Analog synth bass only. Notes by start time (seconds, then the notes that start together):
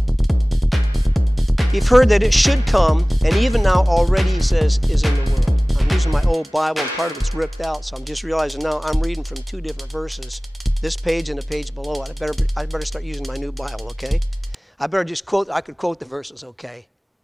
0.08 E1
0.19 E1
0.51 E1
0.62 E1
0.95 E1
1.05 E1
1.38 E1
1.49 E1
1.81 E1
1.92 E1
2.24 E1
2.35 E1
2.67 E1
2.78 E1
3.10 E1
3.21 E1
3.53 E1
3.64 E1
3.97 E1
4.07 E1
4.40 E1
4.50 E1
4.83 E1
4.94 E1
5.26 E1
5.37 E1
5.69 E1
5.80 E1
6.12 E1
6.23 E1
7.20 E1
8.93 E1
10.66 E1
12.38 E1
14.11 E1